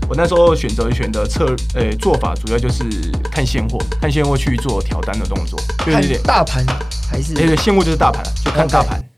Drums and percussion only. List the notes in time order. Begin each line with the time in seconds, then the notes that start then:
0.02 kick, closed hi-hat
0.14 closed hi-hat
0.25 kick, cross-stick, open hi-hat
0.36 cross-stick, closed hi-hat
0.47 kick, closed hi-hat
0.58 closed hi-hat
0.69 open hi-hat
0.81 closed hi-hat
0.91 kick, closed hi-hat
1.03 cross-stick, closed hi-hat
1.14 open hi-hat
1.25 closed hi-hat
1.36 kick, closed hi-hat
1.47 cross-stick, closed hi-hat
1.58 open hi-hat
1.70 closed hi-hat
1.80 kick, closed hi-hat
1.92 closed hi-hat
2.03 cross-stick, open hi-hat
2.14 cross-stick, closed hi-hat
2.25 kick, closed hi-hat
2.36 closed hi-hat
2.47 open hi-hat
2.58 closed hi-hat
2.69 kick, closed hi-hat
2.81 cross-stick, closed hi-hat
2.91 open hi-hat
3.03 closed hi-hat
3.14 kick, closed hi-hat
3.25 cross-stick, closed hi-hat
3.36 open hi-hat
3.47 closed hi-hat
3.58 kick, closed hi-hat
3.70 closed hi-hat
3.80 kick, cross-stick, open hi-hat
3.92 cross-stick, closed hi-hat
4.02 kick, closed hi-hat
4.14 open hi-hat
4.25 open hi-hat
4.36 closed hi-hat
4.47 kick, closed hi-hat
4.58 cross-stick, closed hi-hat
4.69 open hi-hat
4.81 closed hi-hat
4.91 kick, closed hi-hat
5.03 cross-stick, closed hi-hat
5.14 open hi-hat
5.25 closed hi-hat
5.36 kick, closed hi-hat, tambourine
5.47 closed hi-hat, tambourine
5.58 cross-stick, open hi-hat, tambourine
5.70 cross-stick, closed hi-hat, tambourine
5.80 kick, clap, closed hi-hat, tambourine
5.92 closed hi-hat, tambourine
6.02 open hi-hat, tambourine
6.14 closed hi-hat, tambourine
6.25 kick, closed hi-hat, tambourine
6.36 cross-stick, closed hi-hat, tambourine
6.47 open hi-hat, tambourine
6.58 closed hi-hat, tambourine
6.69 kick, clap, closed hi-hat, tambourine
6.81 cross-stick, closed hi-hat, tambourine
6.91 open hi-hat, tambourine
7.03 closed hi-hat, tambourine
7.14 kick, closed hi-hat, tambourine
7.25 closed hi-hat, tambourine
7.36 kick, cross-stick, open hi-hat, tambourine
7.47 cross-stick, closed hi-hat, tambourine
7.58 kick, clap, closed hi-hat, tambourine
7.70 closed hi-hat, tambourine
7.80 open hi-hat, tambourine
7.92 closed hi-hat, tambourine
8.03 kick, closed hi-hat, tambourine
8.14 cross-stick, closed hi-hat, tambourine
8.25 open hi-hat, tambourine
8.36 closed hi-hat, tambourine
8.47 kick, clap, closed hi-hat, tambourine
8.58 cross-stick, closed hi-hat, tambourine
8.69 open hi-hat, tambourine
8.81 closed hi-hat, tambourine
8.91 kick, closed hi-hat, tambourine